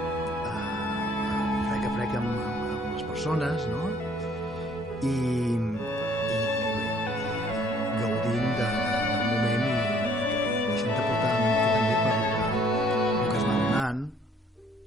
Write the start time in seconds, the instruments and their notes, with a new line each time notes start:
Already playing: cello E2, viola E4, violin B4 G#5
0.57 cello C#2, viola E4, violin A4 A5
1.39 violin G#5
2.21 cello D2, viola F#4, violin B4 F#5
3.10 cello E2, viola A4, violin B4 F#5
4.00 viola A4, violin B4 E5
4.88 cello E2, viola G#4, violin B4
5.77 cello A2, viola C#3, violin C#5 A5
6.01 viola E3
6.22 viola A3
6.45 viola C#4
6.64 viola A3, violin A4
6.87 viola E3
7.05 viola C#3, violin B4 F#5
7.30 viola E3
7.50 viola A3, violin C#5 E5
7.72 viola C#4
7.91 viola A3, violin C#5
8.14 viola E3
8.33 viola E3, violin D5 F#5
8.56 viola G#3
8.77 viola B3
8.99 viola D4
9.19 viola B3, violin D5
9.42 viola G#3
9.62 viola E3, violin E5
9.84 viola G#3
10.04 viola B3, violin C#5 D5
10.25 viola D4
10.46 viola B3, violin B4
10.67 viola G#3
10.87 cello A2, viola C#3, violin A4 E5
11.09 viola E3
11.31 viola A3
11.51 viola C#4
11.72 viola A3
11.93 viola E3
12.11 viola C#3, violin C#5
12.31 viola E3, violin A4
12.52 viola A3, violin F#4 B4
12.75 viola C#4
12.95 viola A3
13.16 viola E3
13.34 cello C#2, viola C#3, violin E4 C#5
13.57 viola E3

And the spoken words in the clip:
eh, eh, frec a frec amb, amb, amb les persones, no? I, i, i bé, i, i gaudint de, de, del moment i deixant-te portar una mica també per lo que, lo que es va donant